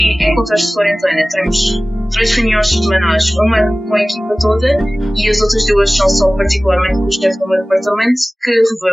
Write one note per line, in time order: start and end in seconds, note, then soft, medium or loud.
0.00 0.17 C2 loud
0.00 0.20 F3 medium
0.00 0.21 D4 medium
0.00 0.22 E4 medium
0.20 0.41 G1 medium
0.20 1.41 F3 medium
0.20 1.41 D4 medium
0.20 1.42 E4 medium
1.45 2.67 D1 loud
1.45 2.66 G3 medium
1.45 2.67 A3 medium
1.45 2.67 F4 medium
2.71 3.56 D2 medium
2.71 3.50 G3 medium
2.71 3.50 A3 medium
2.71 3.50 F4 medium
3.54 3.75 A1 medium
3.54 4.74 G3 medium
3.54 4.75 A3 medium
3.54 4.76 F4 loud
4.38 4.75 D2 medium
4.78 6.42 D1 loud
4.78 5.99 G3 medium
4.78 6.00 A#3 medium
4.78 6.00 D4 medium
6.04 6.83 G3 medium
6.04 6.83 A#3 medium
6.04 6.83 D4 medium
6.46 6.83 C2 loud
6.88 7.08 G1 medium
6.88 8.08 G3 medium
6.88 8.08 A#3 medium
6.88 8.08 D4 medium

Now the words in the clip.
em contexto de quarentena temos três reuniões semanais, uma com a equipa toda e as outras duas são só particularmente com o chefe do meu departamento que revê